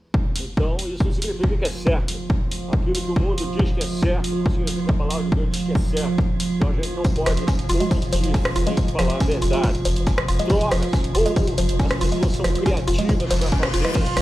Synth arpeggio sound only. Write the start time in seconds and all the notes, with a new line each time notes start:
7.05 F3
7.26 F3
7.48 C#4
7.69 F4
7.80 G#3
7.91 F3
8.13 F3
8.34 C#4
8.56 F4
8.67 G#3
8.77 F3
8.99 F3
9.21 C#4
9.42 F4
9.53 G#3
9.64 F3
9.85 F3
10.07 C#4
10.28 F4
10.39 G#3
10.50 F3
10.72 F3
10.93 C#4
11.15 F4
11.26 G#3
11.36 F3
11.58 F3
11.80 C#4
12.01 F4
12.12 G#3
12.23 F3
12.44 F3
12.66 C#4
12.88 F4
12.99 G#3
13.09 F3
13.31 F3
13.52 C#4
13.74 F4
13.85 G#3
13.95 F3
14.17 F3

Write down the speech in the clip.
Então isso não significa que é certo. Aquilo que o mundo diz que é certo não significa que a palavra de Deus diz que é certo. Então a gente não pode omitir em falar a verdade. Drogas, como as pessoas são criativas para fazerem